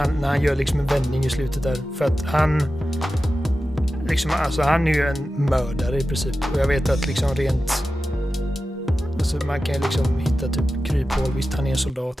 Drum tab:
CC |------------------------------------------------|------------------------------------------------|------------------------------------------------|------------------------------------------------|
HH |x-----------x-----x-----x-x-x----x--------x-----|x-----------x-----x-----x--------x--x-x-x-x-----|x-----------x-----x-----x-x-x----x--------x-----|x-----------x-----x-----x--------x--x--x--x-----|
CP |------------------------x-----------------------|------------------------------------x-----------|------------------------x-----------------------|------------------------------------x-----------|
SD |------------------------------------------------|------------------------------------------------|------------------------------------------------|------------------------------------------------|
BD |o--------o--------o-----------------------------|---------o--------o--------------------o--o-----|o--------o--------o-----------------------------|---------o--------o--------------------o--o-----|

CC |x-----------------------------------------------|------------------------------------------------|------------------------------------------------|
HH |x-----------x-----x-----x-x-x----x--------x-----|x-----------x-----x-----x--------x--x-x-x-x-----|x-----------x-----x-----x-x-x----x--------x-----|
CP |------------------------x-----------------------|------------------------------------x-----------|------------------------x-----------------------|
SD |------------------------------------------------|------------------------r-----------------------|------------------------------------------------|
BD |o--------o--------o-----------------------------|---------o--------o--------------------o--o-----|o--------o--------o-----------------------------|